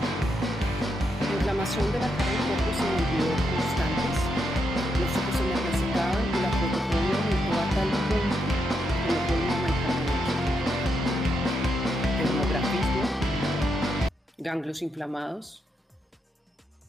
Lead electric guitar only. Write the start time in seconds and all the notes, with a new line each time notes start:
2.20 C4 C5
2.59 E4 E5
2.79 F4 F5
2.98 G4 G5
3.18 A4 A5
3.58 A4 A5
3.77 A4 A5
4.07 F4 F5
4.38 D4 D5
4.58 C4 C5
5.34 C4 C5
5.73 E4 E5
5.93 F#4 F#5
6.11 G4 G5
6.33 A4 A5
6.72 A4 A5
6.91 G4 G5
7.20 G4 G5
7.50 A4 A5
7.69 B4 B5
8.48 C4 C5
8.88 E4 E5
9.09 F4 F5
9.29 G4 G5
9.49 A4 A5
9.88 A4 A5
10.07 A4 A5
10.37 F4 F5
10.61 C5
10.66 D4 D5
10.86 C4 C5
11.64 C4 C5
12.03 E4 E5
12.22 F#4 F#5
12.62 G4 G5
12.81 A4 A5
13.01 G4 G5
13.21 E4 E5
13.61 D4 D5
14.00 E4 E5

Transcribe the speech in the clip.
La inflamación de la cara y cuerpo se volvió constantes, los ojos se me resecaban y la fotofobia aumentó a tal punto que no podía manejar de noche. Termografismo, ganglios inflamados,